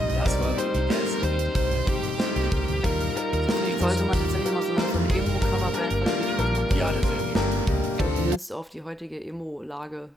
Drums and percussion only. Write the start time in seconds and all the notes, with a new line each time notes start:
0.10 closed hi-hat
0.26 kick, closed hi-hat
0.42 closed hi-hat
0.58 closed hi-hat
0.74 closed hi-hat
0.90 snare
1.07 closed hi-hat
1.23 closed hi-hat
1.39 closed hi-hat
1.55 kick, closed hi-hat
1.71 closed hi-hat
1.87 kick, closed hi-hat
2.03 closed hi-hat
2.20 snare
2.36 closed hi-hat
2.52 kick, closed hi-hat
2.68 closed hi-hat
2.84 kick, closed hi-hat
3.00 closed hi-hat
3.17 closed hi-hat
3.33 closed hi-hat
3.49 snare
3.65 closed hi-hat
3.81 closed hi-hat
3.97 closed hi-hat
4.13 kick, closed hi-hat
4.30 closed hi-hat
4.46 closed hi-hat
4.62 closed hi-hat
4.78 snare
4.94 closed hi-hat
5.10 kick, closed hi-hat
5.26 closed hi-hat
5.42 kick, closed hi-hat
5.58 closed hi-hat
5.74 closed hi-hat
5.90 closed hi-hat
6.06 snare
6.23 closed hi-hat
6.39 closed hi-hat
6.55 closed hi-hat
6.71 kick, closed hi-hat
6.87 closed hi-hat
7.03 kick, closed hi-hat
7.19 closed hi-hat
7.35 snare
7.52 closed hi-hat
7.67 kick, closed hi-hat
7.84 closed hi-hat
8.00 kick, crash
8.16 closed hi-hat
8.32 closed hi-hat